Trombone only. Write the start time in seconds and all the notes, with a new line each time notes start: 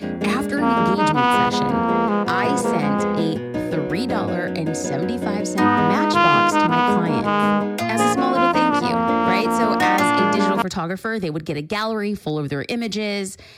0.60 A#3
0.97 D#4
1.15 B3
1.52 B3
1.71 A#3
2.09 G#3
2.26 B3
2.63 A#3
2.81 G#3
5.58 B3
5.96 D#4
6.14 F4
6.52 D#4
6.69 B3
7.02 B3
7.07 A#3
7.23 G#3
7.97 G#4
8.16 F#4
8.34 F4
8.54 D#4
8.71 D4
8.81 B3
8.91 A#3
9.43 A#3
9.80 D#4
9.99 D4
10.38 D4
10.56 A#3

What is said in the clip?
After an engagement session, I sent a $3.75 matchbox to my clients as a small little thank you, right? So, as a digital photographer, they would get a gallery full of their images,